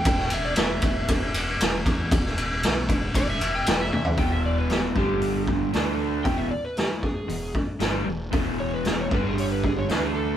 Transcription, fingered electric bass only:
0.05 0.29 E1 loud
0.32 0.55 E1 medium
0.57 0.81 E1 medium
0.82 1.06 E1 medium
1.09 1.33 E1 medium
1.34 1.58 E1 medium
1.60 1.84 E1 medium
1.86 2.10 E2 loud
2.11 2.35 E1 medium
2.36 2.61 E1 medium
2.63 2.87 B1 medium
2.88 3.13 E1 medium
3.14 3.38 E1 medium
3.41 3.65 E1 medium
3.67 3.90 E1 loud
3.93 4.17 E2 medium
4.17 4.91 E1 medium
4.96 5.70 G1 medium
5.75 6.23 D2 medium
6.25 6.50 E1 medium
7.29 7.53 E1 medium
7.80 8.05 G1 medium
8.08 8.32 E1 medium
8.33 9.07 E1 medium
9.11 9.86 G1 medium
9.90 10.36 D2 medium

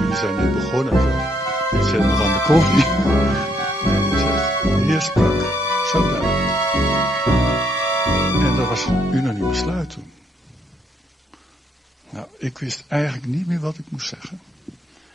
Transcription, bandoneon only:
0.00 0.88 A#4 medium
0.00 0.88 C#5 medium
0.11 0.23 G5 loud
0.38 0.50 F#5 medium
0.65 0.77 A#5 medium
0.92 1.96 C5 medium
0.92 1.71 E5 medium
0.92 1.04 A5 medium
1.19 1.31 G5 medium
1.46 1.58 F#5 loud
1.73 2.00 E5 medium
1.99 3.02 C5 medium
1.99 3.03 E5 medium
1.99 2.11 G5 medium
2.25 2.37 A5 loud
2.51 2.76 G5 loud
2.79 2.99 F#5 medium
3.01 3.06 F#5 medium
3.05 4.08 G4 medium
3.05 4.09 C#5 medium
3.05 3.30 E5 loud
3.32 3.44 G5 medium
3.58 3.70 F#5 loud
3.86 3.97 E5 loud
4.11 5.14 C#5 medium
4.11 4.61 E5 medium
4.11 4.36 G5 loud
4.37 4.62 F#5 loud
4.62 4.75 E5 loud
4.89 5.15 G5 loud
5.16 6.19 B4 medium
5.16 6.19 D5 medium
5.16 5.28 F#5 loud
5.43 5.55 A#5 loud
5.70 5.81 B5 loud
5.95 6.07 B5 loud
6.21 8.30 C#5 medium
6.21 8.30 E5 medium
6.21 8.29 A#5 loud
8.34 8.84 D4 medium
8.34 9.11 F#4 medium
8.34 8.84 B4 medium
9.42 9.67 B4 medium

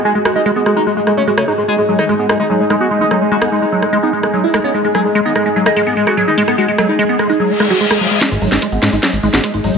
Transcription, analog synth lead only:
0.05 0.10 G#4 loud
0.15 0.20 G#3 medium
0.25 0.30 G#3 medium
0.36 0.41 D#4 medium
0.46 0.51 G#3 medium
0.56 0.61 G#3 medium
0.66 0.71 G#3 medium
0.76 0.81 D#4 medium
0.87 0.92 G#3 medium
0.97 1.02 G#3 medium
1.07 1.12 G#3 medium
1.17 1.22 C#4 medium
1.27 1.32 G#3 medium
1.38 1.43 C#4 medium
1.48 1.53 G#3 medium
1.58 1.63 G#3 medium
1.68 1.73 G#4 loud
1.78 1.83 G#3 medium
1.89 1.94 G#3 medium
1.99 2.04 D#4 medium
2.09 2.14 G#3 medium
2.19 2.24 G#3 medium
2.29 2.34 G#3 medium
2.40 2.45 D#4 medium
2.50 2.55 G#3 medium
2.60 2.65 G#3 medium
2.70 2.75 G#3 medium
2.80 2.85 F#4 medium
2.91 2.96 G#3 medium
3.01 3.06 D#4 loud
3.11 3.16 G#3 medium
3.21 3.26 G#3 medium
3.31 3.37 F#4 loud
3.42 3.47 G#3 medium
3.52 3.57 G#3 medium
3.62 3.67 D#4 medium
3.72 3.77 G#3 medium
3.83 3.88 G#3 medium
3.93 3.98 G#3 medium
4.03 4.08 D#4 medium
4.13 4.18 G#3 medium
4.23 4.28 G#3 medium
4.33 4.39 G#3 medium
4.44 4.49 E4 medium
4.54 4.59 G#3 medium
4.64 4.69 C#4 medium
4.74 4.79 G#3 medium
4.85 4.90 G#3 medium
4.95 5.00 G#4 loud
5.05 5.10 G#3 medium
5.15 5.20 G#3 medium
5.25 5.30 D#4 medium
5.36 5.41 G#3 medium
5.46 5.51 G#3 medium
5.56 5.61 G#3 medium
5.66 5.71 D#4 medium
5.76 5.81 G#3 medium
5.87 5.92 G#3 medium
5.97 6.02 G#3 medium
6.07 6.12 F#4 medium
6.17 6.22 G#3 medium
6.27 6.32 D#4 loud
6.38 6.43 G#3 medium
6.48 6.53 G#3 medium
6.58 6.63 F#4 loud
6.68 6.73 G#3 medium
6.78 6.83 G#3 medium
6.89 6.94 D#4 medium
6.99 7.04 G#3 medium
7.09 7.14 G#3 medium
7.19 7.24 G#3 medium
7.29 7.34 D#4 medium
7.40 7.45 G#3 medium
7.50 7.55 G#3 medium
7.60 7.65 G#3 medium
7.70 7.75 F#4 medium
7.80 7.86 G#3 medium
7.91 7.96 G#4 loud
8.01 8.06 G#3 medium
8.11 8.16 G#3 medium
8.21 8.26 G#4 loud
8.31 8.37 G#3 medium
8.42 8.47 G#3 medium
8.52 8.57 D#4 medium
8.62 8.67 G#3 medium
8.72 8.77 G#3 medium
8.83 8.88 G#3 medium
8.93 8.98 D#4 loud
9.03 9.08 G#3 medium
9.13 9.18 G#3 medium
9.23 9.28 G#3 medium
9.34 9.39 F#4 medium
9.44 9.49 G#3 medium
9.54 9.59 D#4 medium
9.64 9.69 G#3 medium
9.74 9.78 G#3 medium

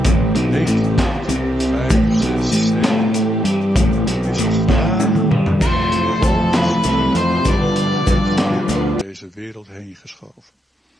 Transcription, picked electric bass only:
0.05 0.34 A1 medium
0.36 0.65 B1 medium
0.67 0.96 A1 medium
1.29 1.86 C2 loud
1.91 2.19 A1 medium
2.22 2.50 B1 medium
2.51 2.80 A1 medium
2.82 3.40 A2 medium
3.44 3.73 G2 medium
3.75 4.04 A1 medium
4.07 4.35 B1 medium
4.38 4.66 A1 medium
4.69 5.26 A2 medium
5.31 5.59 G2 medium
5.61 6.09 F2 medium
6.22 6.70 F2 medium
6.85 7.08 C2 medium
7.15 7.39 F2 medium
7.45 7.93 G2 medium
8.07 8.55 G2 medium
8.69 8.93 D2 medium

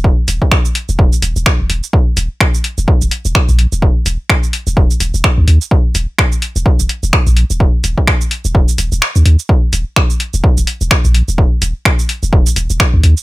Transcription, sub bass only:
0.00 0.12 D#1 loud
0.28 0.39 D#1 loud
0.89 0.97 D#1 medium
0.99 1.09 D#1 medium
1.22 1.33 D#1 loud
1.36 1.44 D#1 loud
1.60 1.67 D#1 medium
1.70 1.80 D#1 medium
2.17 2.28 D#1 loud
2.78 2.86 D#1 medium
3.02 3.09 D#1 medium
3.25 3.33 D#1 medium
3.49 3.66 A#1 loud
3.72 3.90 D#1 loud
4.06 4.17 D#1 loud
4.67 4.75 D#1 medium
4.77 4.87 D#1 loud
5.00 5.11 D#1 loud
5.14 5.22 D#1 loud
5.38 5.45 D#2 medium
5.48 5.58 D#2 medium
5.95 6.06 D#1 loud
6.56 6.64 D#1 medium
6.79 6.87 D#1 medium
7.03 7.11 D#1 loud
7.27 7.44 A#1 loud
7.50 7.68 D#1 loud
7.84 7.94 D#1 loud
8.45 8.52 D#1 medium
8.55 8.65 D#1 loud
8.78 8.89 D#1 medium
8.92 9.00 D#1 loud
9.16 9.23 D#2 medium
9.26 9.36 D#2 medium
9.73 9.83 D#1 loud
10.34 10.41 D#1 medium
10.57 10.65 D#1 medium
10.81 10.89 D#1 loud
11.05 11.22 A#1 loud
11.28 11.46 D#1 loud
11.62 11.72 D#1 loud
12.23 12.30 D#1 medium
12.33 12.43 D#1 loud
12.56 12.67 D#1 medium
12.70 12.78 D#1 loud
12.94 13.01 D#2 medium
13.04 13.14 D#2 medium

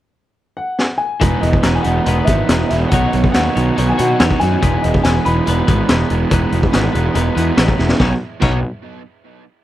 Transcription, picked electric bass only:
1.21 1.35 E1 medium
1.43 1.56 E1 medium
1.64 1.77 E1 medium
1.85 1.99 E1 medium
2.07 2.20 E1 medium
2.28 2.41 G#1 medium
2.49 2.63 E1 medium
2.71 2.84 E1 medium
2.92 3.05 B1 medium
3.14 3.27 B1 medium
3.35 3.48 D#2 medium
3.57 3.70 B1 medium
3.78 3.91 B1 medium
4.00 4.12 B2 medium
4.21 4.33 E2 medium
4.42 4.55 F#2 medium
4.63 4.76 E1 medium
4.85 4.97 E1 medium
5.05 5.18 E1 medium
5.26 5.39 E1 medium
5.48 5.61 E1 medium
5.68 5.81 G#1 medium
5.90 6.03 E1 medium
6.11 6.24 E1 medium
6.31 6.44 E1 medium
6.52 6.66 E1 medium
6.74 6.87 G#1 medium
6.95 7.08 E1 medium
7.15 7.29 E1 medium
7.37 7.50 E2 medium
7.58 7.71 A1 medium
7.79 7.92 E1 medium
8.00 8.12 B1 medium
8.42 8.62 B1 medium

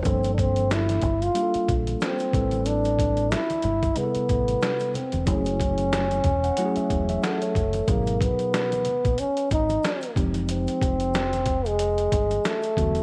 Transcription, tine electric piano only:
0.05 1.04 F3 medium
0.05 1.03 G3 medium
0.05 1.03 A#3 medium
0.05 1.04 D4 medium
0.05 1.04 A4 medium
1.35 2.32 G3 medium
1.35 2.33 A#3 medium
1.35 2.33 D4 medium
1.35 2.33 F4 medium
1.35 1.43 G4 medium
1.43 2.33 A4 medium
2.33 3.39 G3 medium
2.33 3.39 C4 medium
2.33 3.39 E4 medium
2.33 3.39 A4 medium
2.33 3.39 B4 medium
3.96 4.95 C3 medium
3.96 4.94 G3 medium
3.96 4.95 B3 medium
3.96 4.95 E4 medium
3.96 4.04 G#4 medium
4.04 4.98 A4 medium
5.26 6.25 F#3 medium
5.26 6.25 A3 medium
5.26 6.25 C#4 medium
5.26 6.25 E4 medium
5.26 5.35 G4 medium
5.34 6.29 G#4 medium
6.25 6.42 G#5 medium
6.44 6.57 F#5 medium
6.57 7.56 F#3 medium
6.57 7.56 A3 medium
6.57 7.56 C#4 medium
6.57 7.56 E4 medium
6.57 6.66 F#4 medium
6.57 6.75 F#5 medium
6.65 7.59 G#4 loud
6.77 7.07 E5 medium
7.09 7.22 E5 medium
7.23 7.40 F#5 medium
7.42 7.85 C#5 medium
7.87 8.86 B2 medium
7.87 8.86 F#3 medium
7.87 8.86 D#4 medium
7.87 8.86 G#4 medium
7.87 8.86 A#4 medium
10.15 11.21 F3 medium
10.15 11.21 G#3 medium
10.15 11.22 C4 medium
10.15 11.22 D#4 medium
10.15 11.22 G4 medium
12.77 13.03 D3 medium
12.77 13.03 E3 medium
12.77 13.03 G3 medium
12.77 13.03 B3 medium
12.77 13.03 F#4 medium

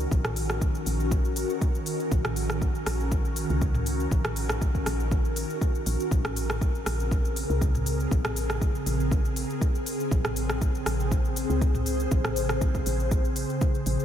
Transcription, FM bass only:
0.11 0.82 A#1 medium
0.86 1.44 A#1 medium
2.12 2.82 A#1 loud
2.86 3.44 A#1 medium
3.50 4.07 C#2 loud
4.11 4.82 A#1 medium
4.86 5.44 A#1 medium
5.86 5.96 A#1 loud
6.11 6.82 A#1 loud
6.86 7.44 A#1 medium
7.50 8.07 C#2 loud
8.11 8.82 A#1 loud
8.86 9.44 A#1 medium
10.11 10.82 A#1 loud
10.86 11.44 A#1 medium
11.50 12.07 C#2 medium
12.11 12.82 A#1 medium
12.86 13.44 A#1 medium
13.86 13.96 A#1 loud

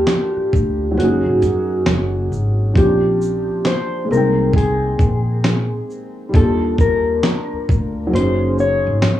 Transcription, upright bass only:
0.37 muted upright bass stroke soft
0.53 0.95 D2 medium
0.97 1.24 F#1 medium
1.26 1.41 G#1 medium
1.42 1.88 F#2 medium
1.87 2.29 F#1 medium
2.32 2.76 G#1 medium
2.76 3.45 A#1 loud
4.11 4.96 C2 medium
5.00 5.69 A#1 medium
6.34 7.19 D#2 loud
7.53 muted upright bass stroke soft
7.70 8.11 D2 medium
8.14 8.83 F#1 loud
8.87 9.02 G#1 medium

